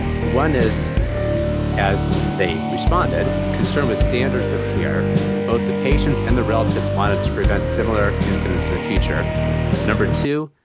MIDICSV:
0, 0, Header, 1, 6, 480
1, 0, Start_track
1, 0, Tempo, 760456
1, 851, Time_signature, 4, 2, 24, 8
1, 6470, End_track
2, 0, Start_track
2, 0, Title_t, "Analog synth lead"
2, 0, Program_c, 0, 81
2, 0, Note_on_c, 0, 67, 89
2, 141, Note_on_c, 0, 70, 83
2, 150, Note_off_c, 0, 67, 0
2, 371, Note_on_c, 0, 72, 91
2, 381, Note_off_c, 0, 70, 0
2, 600, Note_off_c, 0, 72, 0
2, 604, Note_on_c, 0, 74, 109
2, 1089, Note_on_c, 0, 78, 104
2, 1099, Note_off_c, 0, 74, 0
2, 1319, Note_off_c, 0, 78, 0
2, 1323, Note_on_c, 0, 78, 99
2, 1810, Note_on_c, 0, 74, 112
2, 1819, Note_off_c, 0, 78, 0
2, 2761, Note_on_c, 0, 70, 100
2, 2771, Note_off_c, 0, 74, 0
2, 3727, Note_off_c, 0, 70, 0
2, 3730, Note_on_c, 0, 70, 88
2, 3976, Note_on_c, 0, 72, 93
2, 3985, Note_off_c, 0, 70, 0
2, 4211, Note_on_c, 0, 74, 104
2, 4221, Note_off_c, 0, 72, 0
2, 4572, Note_off_c, 0, 74, 0
2, 4694, Note_on_c, 0, 72, 96
2, 4938, Note_on_c, 0, 70, 105
2, 4948, Note_off_c, 0, 72, 0
2, 5657, Note_off_c, 0, 70, 0
2, 5661, Note_on_c, 0, 75, 97
2, 6113, Note_off_c, 0, 75, 0
2, 6145, Note_on_c, 0, 74, 100
2, 6470, Note_off_c, 0, 74, 0
2, 6470, End_track
3, 0, Start_track
3, 0, Title_t, "Tonewheel organ"
3, 0, Program_c, 1, 16
3, 4688, Note_on_c, 1, 58, 63
3, 4692, Note_on_c, 1, 63, 62
3, 4694, Note_on_c, 1, 70, 80
3, 4696, Note_on_c, 1, 55, 63
3, 6470, Note_off_c, 1, 55, 0
3, 6470, Note_off_c, 1, 58, 0
3, 6470, Note_off_c, 1, 63, 0
3, 6470, Note_off_c, 1, 70, 0
3, 6470, End_track
4, 0, Start_track
4, 0, Title_t, "Distorted electric guitar"
4, 0, Program_c, 2, 30
4, 4, Note_on_c, 2, 51, 75
4, 25, Note_on_c, 2, 46, 57
4, 132, Note_on_c, 2, 39, 71
4, 135, Note_off_c, 2, 46, 0
4, 142, Note_on_c, 2, 46, 69
4, 146, Note_off_c, 2, 51, 0
4, 153, Note_on_c, 2, 51, 81
4, 239, Note_off_c, 2, 51, 0
4, 247, Note_on_c, 2, 51, 70
4, 258, Note_off_c, 2, 46, 0
4, 265, Note_on_c, 2, 46, 54
4, 358, Note_off_c, 2, 39, 0
4, 366, Note_on_c, 2, 39, 75
4, 367, Note_off_c, 2, 46, 0
4, 375, Note_on_c, 2, 46, 90
4, 379, Note_off_c, 2, 51, 0
4, 386, Note_on_c, 2, 51, 98
4, 594, Note_off_c, 2, 39, 0
4, 599, Note_off_c, 2, 46, 0
4, 601, Note_on_c, 2, 38, 84
4, 605, Note_off_c, 2, 51, 0
4, 619, Note_on_c, 2, 45, 90
4, 629, Note_on_c, 2, 50, 87
4, 710, Note_off_c, 2, 50, 0
4, 717, Note_on_c, 2, 50, 64
4, 732, Note_off_c, 2, 45, 0
4, 740, Note_on_c, 2, 45, 53
4, 826, Note_off_c, 2, 38, 0
4, 833, Note_on_c, 2, 38, 83
4, 839, Note_off_c, 2, 45, 0
4, 847, Note_on_c, 2, 45, 96
4, 849, Note_off_c, 2, 50, 0
4, 857, Note_on_c, 2, 50, 95
4, 953, Note_off_c, 2, 50, 0
4, 961, Note_on_c, 2, 50, 70
4, 976, Note_off_c, 2, 45, 0
4, 983, Note_on_c, 2, 45, 49
4, 1085, Note_off_c, 2, 38, 0
4, 1093, Note_on_c, 2, 38, 71
4, 1096, Note_off_c, 2, 45, 0
4, 1103, Note_on_c, 2, 45, 77
4, 1107, Note_off_c, 2, 50, 0
4, 1115, Note_on_c, 2, 50, 77
4, 1315, Note_off_c, 2, 38, 0
4, 1322, Note_on_c, 2, 38, 98
4, 1325, Note_off_c, 2, 45, 0
4, 1332, Note_on_c, 2, 45, 103
4, 1336, Note_off_c, 2, 50, 0
4, 1344, Note_on_c, 2, 50, 95
4, 1556, Note_off_c, 2, 38, 0
4, 1563, Note_on_c, 2, 38, 62
4, 1567, Note_off_c, 2, 45, 0
4, 1574, Note_on_c, 2, 45, 63
4, 1578, Note_off_c, 2, 50, 0
4, 1585, Note_on_c, 2, 50, 73
4, 1676, Note_off_c, 2, 50, 0
4, 1683, Note_on_c, 2, 50, 74
4, 1698, Note_off_c, 2, 45, 0
4, 1706, Note_on_c, 2, 45, 57
4, 1916, Note_off_c, 2, 50, 0
4, 1924, Note_on_c, 2, 50, 58
4, 1928, Note_off_c, 2, 38, 0
4, 1936, Note_off_c, 2, 45, 0
4, 1943, Note_on_c, 2, 45, 56
4, 2045, Note_on_c, 2, 38, 68
4, 2047, Note_off_c, 2, 45, 0
4, 2055, Note_on_c, 2, 45, 69
4, 2057, Note_off_c, 2, 50, 0
4, 2065, Note_on_c, 2, 50, 69
4, 2157, Note_off_c, 2, 50, 0
4, 2164, Note_on_c, 2, 50, 68
4, 2176, Note_off_c, 2, 45, 0
4, 2183, Note_on_c, 2, 45, 54
4, 2270, Note_off_c, 2, 38, 0
4, 2278, Note_on_c, 2, 38, 83
4, 2282, Note_off_c, 2, 45, 0
4, 2290, Note_on_c, 2, 45, 88
4, 2292, Note_off_c, 2, 50, 0
4, 2299, Note_on_c, 2, 50, 93
4, 2510, Note_off_c, 2, 38, 0
4, 2516, Note_off_c, 2, 45, 0
4, 2521, Note_off_c, 2, 50, 0
4, 2526, Note_on_c, 2, 43, 91
4, 2537, Note_on_c, 2, 50, 86
4, 2548, Note_on_c, 2, 55, 93
4, 2638, Note_off_c, 2, 55, 0
4, 2641, Note_on_c, 2, 55, 69
4, 2658, Note_off_c, 2, 50, 0
4, 2666, Note_on_c, 2, 50, 57
4, 2750, Note_off_c, 2, 43, 0
4, 2758, Note_on_c, 2, 43, 93
4, 2764, Note_off_c, 2, 50, 0
4, 2771, Note_on_c, 2, 50, 94
4, 2773, Note_off_c, 2, 55, 0
4, 2776, Note_on_c, 2, 55, 93
4, 2882, Note_off_c, 2, 55, 0
4, 2884, Note_on_c, 2, 55, 68
4, 2900, Note_off_c, 2, 50, 0
4, 2907, Note_on_c, 2, 50, 58
4, 2998, Note_off_c, 2, 43, 0
4, 3005, Note_on_c, 2, 43, 68
4, 3010, Note_off_c, 2, 50, 0
4, 3018, Note_on_c, 2, 50, 73
4, 3025, Note_off_c, 2, 55, 0
4, 3028, Note_on_c, 2, 55, 74
4, 3240, Note_off_c, 2, 43, 0
4, 3248, Note_on_c, 2, 43, 93
4, 3251, Note_off_c, 2, 50, 0
4, 3259, Note_on_c, 2, 50, 90
4, 3265, Note_off_c, 2, 55, 0
4, 3267, Note_on_c, 2, 55, 92
4, 3477, Note_off_c, 2, 43, 0
4, 3484, Note_on_c, 2, 43, 58
4, 3490, Note_off_c, 2, 50, 0
4, 3498, Note_on_c, 2, 50, 61
4, 3504, Note_off_c, 2, 55, 0
4, 3507, Note_on_c, 2, 55, 68
4, 3600, Note_off_c, 2, 55, 0
4, 3603, Note_on_c, 2, 55, 67
4, 3616, Note_off_c, 2, 50, 0
4, 3624, Note_on_c, 2, 50, 58
4, 3844, Note_off_c, 2, 55, 0
4, 3846, Note_on_c, 2, 55, 63
4, 3849, Note_off_c, 2, 43, 0
4, 3861, Note_off_c, 2, 50, 0
4, 3868, Note_on_c, 2, 50, 53
4, 3967, Note_on_c, 2, 43, 65
4, 3976, Note_off_c, 2, 50, 0
4, 3984, Note_on_c, 2, 50, 65
4, 3990, Note_off_c, 2, 55, 0
4, 3992, Note_on_c, 2, 55, 80
4, 4083, Note_off_c, 2, 55, 0
4, 4086, Note_on_c, 2, 55, 73
4, 4097, Note_off_c, 2, 50, 0
4, 4105, Note_on_c, 2, 50, 55
4, 4189, Note_off_c, 2, 43, 0
4, 4196, Note_on_c, 2, 43, 84
4, 4202, Note_off_c, 2, 50, 0
4, 4210, Note_on_c, 2, 50, 96
4, 4219, Note_off_c, 2, 55, 0
4, 4222, Note_on_c, 2, 55, 101
4, 4433, Note_off_c, 2, 43, 0
4, 4441, Note_on_c, 2, 43, 73
4, 4444, Note_off_c, 2, 50, 0
4, 4451, Note_on_c, 2, 50, 66
4, 4458, Note_off_c, 2, 55, 0
4, 4460, Note_on_c, 2, 55, 72
4, 4566, Note_off_c, 2, 55, 0
4, 4568, Note_on_c, 2, 55, 64
4, 4579, Note_off_c, 2, 50, 0
4, 4587, Note_on_c, 2, 50, 52
4, 4673, Note_off_c, 2, 43, 0
4, 4683, Note_on_c, 2, 39, 88
4, 4686, Note_off_c, 2, 50, 0
4, 4695, Note_on_c, 2, 46, 89
4, 4701, Note_off_c, 2, 55, 0
4, 4703, Note_on_c, 2, 51, 99
4, 4801, Note_off_c, 2, 51, 0
4, 4803, Note_on_c, 2, 51, 69
4, 4819, Note_off_c, 2, 46, 0
4, 4827, Note_on_c, 2, 46, 53
4, 4922, Note_off_c, 2, 39, 0
4, 4925, Note_on_c, 2, 39, 80
4, 4931, Note_off_c, 2, 46, 0
4, 4938, Note_on_c, 2, 46, 75
4, 4946, Note_off_c, 2, 51, 0
4, 4949, Note_on_c, 2, 51, 77
4, 5171, Note_off_c, 2, 39, 0
4, 5174, Note_on_c, 2, 39, 88
4, 5180, Note_off_c, 2, 46, 0
4, 5187, Note_on_c, 2, 46, 98
4, 5192, Note_off_c, 2, 51, 0
4, 5194, Note_on_c, 2, 51, 96
4, 5411, Note_off_c, 2, 39, 0
4, 5419, Note_off_c, 2, 46, 0
4, 5419, Note_on_c, 2, 39, 59
4, 5427, Note_on_c, 2, 46, 66
4, 5429, Note_off_c, 2, 51, 0
4, 5437, Note_on_c, 2, 51, 67
4, 5528, Note_off_c, 2, 51, 0
4, 5535, Note_on_c, 2, 51, 81
4, 5550, Note_off_c, 2, 46, 0
4, 5557, Note_on_c, 2, 46, 58
4, 5768, Note_off_c, 2, 51, 0
4, 5776, Note_on_c, 2, 51, 75
4, 5777, Note_off_c, 2, 39, 0
4, 5788, Note_off_c, 2, 46, 0
4, 5795, Note_on_c, 2, 46, 56
4, 5896, Note_on_c, 2, 39, 66
4, 5901, Note_off_c, 2, 46, 0
4, 5908, Note_on_c, 2, 46, 73
4, 5909, Note_off_c, 2, 51, 0
4, 5916, Note_on_c, 2, 51, 74
4, 6003, Note_off_c, 2, 51, 0
4, 6010, Note_on_c, 2, 51, 80
4, 6023, Note_off_c, 2, 46, 0
4, 6031, Note_on_c, 2, 46, 62
4, 6124, Note_off_c, 2, 39, 0
4, 6132, Note_on_c, 2, 39, 83
4, 6138, Note_off_c, 2, 46, 0
4, 6146, Note_on_c, 2, 46, 85
4, 6150, Note_off_c, 2, 51, 0
4, 6158, Note_on_c, 2, 51, 98
4, 6365, Note_off_c, 2, 39, 0
4, 6372, Note_on_c, 2, 39, 72
4, 6374, Note_off_c, 2, 46, 0
4, 6381, Note_off_c, 2, 51, 0
4, 6381, Note_on_c, 2, 46, 68
4, 6389, Note_on_c, 2, 51, 75
4, 6470, Note_off_c, 2, 39, 0
4, 6470, Note_off_c, 2, 46, 0
4, 6470, Note_off_c, 2, 51, 0
4, 6470, End_track
5, 0, Start_track
5, 0, Title_t, "Picked electric bass"
5, 0, Program_c, 3, 34
5, 0, Note_on_c, 3, 27, 90
5, 98, Note_off_c, 3, 27, 0
5, 130, Note_on_c, 3, 27, 90
5, 540, Note_off_c, 3, 27, 0
5, 613, Note_on_c, 3, 26, 88
5, 1431, Note_off_c, 3, 26, 0
5, 1811, Note_on_c, 3, 26, 91
5, 2046, Note_off_c, 3, 26, 0
5, 2046, Note_on_c, 3, 30, 87
5, 2458, Note_off_c, 3, 30, 0
5, 2528, Note_on_c, 3, 31, 86
5, 3349, Note_off_c, 3, 31, 0
5, 3738, Note_on_c, 3, 31, 84
5, 3940, Note_off_c, 3, 31, 0
5, 3976, Note_on_c, 3, 31, 91
5, 4589, Note_off_c, 3, 31, 0
5, 4699, Note_on_c, 3, 27, 93
5, 5516, Note_off_c, 3, 27, 0
5, 5661, Note_on_c, 3, 27, 90
5, 5863, Note_off_c, 3, 27, 0
5, 5897, Note_on_c, 3, 27, 92
5, 6470, Note_off_c, 3, 27, 0
5, 6470, End_track
6, 0, Start_track
6, 0, Title_t, "Drums"
6, 12, Note_on_c, 9, 63, 69
6, 75, Note_off_c, 9, 63, 0
6, 136, Note_on_c, 9, 46, 49
6, 200, Note_off_c, 9, 46, 0
6, 378, Note_on_c, 9, 46, 65
6, 379, Note_on_c, 9, 38, 96
6, 441, Note_off_c, 9, 46, 0
6, 443, Note_off_c, 9, 38, 0
6, 489, Note_on_c, 9, 63, 66
6, 552, Note_off_c, 9, 63, 0
6, 613, Note_on_c, 9, 63, 61
6, 613, Note_on_c, 9, 64, 77
6, 614, Note_on_c, 9, 36, 95
6, 617, Note_on_c, 9, 46, 49
6, 676, Note_off_c, 9, 63, 0
6, 676, Note_off_c, 9, 64, 0
6, 677, Note_off_c, 9, 36, 0
6, 680, Note_off_c, 9, 46, 0
6, 738, Note_on_c, 9, 63, 64
6, 801, Note_off_c, 9, 63, 0
6, 851, Note_on_c, 9, 46, 65
6, 851, Note_on_c, 9, 64, 57
6, 914, Note_off_c, 9, 46, 0
6, 914, Note_off_c, 9, 64, 0
6, 1093, Note_on_c, 9, 46, 53
6, 1156, Note_off_c, 9, 46, 0
6, 1211, Note_on_c, 9, 63, 73
6, 1274, Note_off_c, 9, 63, 0
6, 1332, Note_on_c, 9, 46, 68
6, 1334, Note_on_c, 9, 38, 93
6, 1395, Note_off_c, 9, 46, 0
6, 1397, Note_off_c, 9, 38, 0
6, 1572, Note_on_c, 9, 64, 64
6, 1574, Note_on_c, 9, 46, 50
6, 1635, Note_off_c, 9, 64, 0
6, 1637, Note_off_c, 9, 46, 0
6, 1809, Note_on_c, 9, 46, 59
6, 1812, Note_on_c, 9, 36, 106
6, 1872, Note_off_c, 9, 46, 0
6, 1875, Note_off_c, 9, 36, 0
6, 1932, Note_on_c, 9, 63, 69
6, 1995, Note_off_c, 9, 63, 0
6, 2052, Note_on_c, 9, 46, 48
6, 2115, Note_off_c, 9, 46, 0
6, 2289, Note_on_c, 9, 46, 63
6, 2290, Note_on_c, 9, 38, 101
6, 2352, Note_off_c, 9, 46, 0
6, 2353, Note_off_c, 9, 38, 0
6, 2414, Note_on_c, 9, 63, 64
6, 2477, Note_off_c, 9, 63, 0
6, 2525, Note_on_c, 9, 63, 67
6, 2525, Note_on_c, 9, 64, 72
6, 2528, Note_on_c, 9, 46, 46
6, 2531, Note_on_c, 9, 36, 95
6, 2588, Note_off_c, 9, 63, 0
6, 2588, Note_off_c, 9, 64, 0
6, 2592, Note_off_c, 9, 46, 0
6, 2594, Note_off_c, 9, 36, 0
6, 2642, Note_on_c, 9, 63, 61
6, 2705, Note_off_c, 9, 63, 0
6, 2769, Note_on_c, 9, 46, 63
6, 2832, Note_off_c, 9, 46, 0
6, 3006, Note_on_c, 9, 64, 64
6, 3012, Note_on_c, 9, 46, 48
6, 3070, Note_off_c, 9, 64, 0
6, 3075, Note_off_c, 9, 46, 0
6, 3124, Note_on_c, 9, 63, 65
6, 3187, Note_off_c, 9, 63, 0
6, 3252, Note_on_c, 9, 46, 60
6, 3253, Note_on_c, 9, 38, 105
6, 3315, Note_off_c, 9, 46, 0
6, 3316, Note_off_c, 9, 38, 0
6, 3488, Note_on_c, 9, 64, 68
6, 3495, Note_on_c, 9, 46, 45
6, 3551, Note_off_c, 9, 64, 0
6, 3558, Note_off_c, 9, 46, 0
6, 3735, Note_on_c, 9, 36, 97
6, 3737, Note_on_c, 9, 46, 60
6, 3798, Note_off_c, 9, 36, 0
6, 3800, Note_off_c, 9, 46, 0
6, 3845, Note_on_c, 9, 63, 62
6, 3908, Note_off_c, 9, 63, 0
6, 3974, Note_on_c, 9, 46, 53
6, 3975, Note_on_c, 9, 36, 73
6, 4037, Note_off_c, 9, 46, 0
6, 4038, Note_off_c, 9, 36, 0
6, 4221, Note_on_c, 9, 46, 67
6, 4222, Note_on_c, 9, 38, 94
6, 4284, Note_off_c, 9, 46, 0
6, 4285, Note_off_c, 9, 38, 0
6, 4455, Note_on_c, 9, 63, 68
6, 4455, Note_on_c, 9, 64, 76
6, 4464, Note_on_c, 9, 38, 52
6, 4519, Note_off_c, 9, 63, 0
6, 4519, Note_off_c, 9, 64, 0
6, 4528, Note_off_c, 9, 38, 0
6, 4574, Note_on_c, 9, 63, 68
6, 4581, Note_on_c, 9, 43, 78
6, 4637, Note_off_c, 9, 63, 0
6, 4644, Note_off_c, 9, 43, 0
6, 4698, Note_on_c, 9, 36, 101
6, 4698, Note_on_c, 9, 46, 65
6, 4698, Note_on_c, 9, 64, 62
6, 4761, Note_off_c, 9, 36, 0
6, 4761, Note_off_c, 9, 46, 0
6, 4761, Note_off_c, 9, 64, 0
6, 4939, Note_on_c, 9, 46, 56
6, 5002, Note_off_c, 9, 46, 0
6, 5050, Note_on_c, 9, 63, 71
6, 5113, Note_off_c, 9, 63, 0
6, 5179, Note_on_c, 9, 46, 66
6, 5180, Note_on_c, 9, 38, 93
6, 5242, Note_off_c, 9, 46, 0
6, 5243, Note_off_c, 9, 38, 0
6, 5416, Note_on_c, 9, 64, 72
6, 5422, Note_on_c, 9, 46, 50
6, 5479, Note_off_c, 9, 64, 0
6, 5485, Note_off_c, 9, 46, 0
6, 5657, Note_on_c, 9, 46, 61
6, 5659, Note_on_c, 9, 36, 98
6, 5720, Note_off_c, 9, 46, 0
6, 5722, Note_off_c, 9, 36, 0
6, 5782, Note_on_c, 9, 63, 67
6, 5845, Note_off_c, 9, 63, 0
6, 5899, Note_on_c, 9, 46, 55
6, 5962, Note_off_c, 9, 46, 0
6, 6138, Note_on_c, 9, 46, 60
6, 6139, Note_on_c, 9, 38, 99
6, 6201, Note_off_c, 9, 46, 0
6, 6202, Note_off_c, 9, 38, 0
6, 6261, Note_on_c, 9, 63, 61
6, 6324, Note_off_c, 9, 63, 0
6, 6381, Note_on_c, 9, 63, 68
6, 6383, Note_on_c, 9, 46, 46
6, 6444, Note_off_c, 9, 63, 0
6, 6446, Note_off_c, 9, 46, 0
6, 6470, End_track
0, 0, End_of_file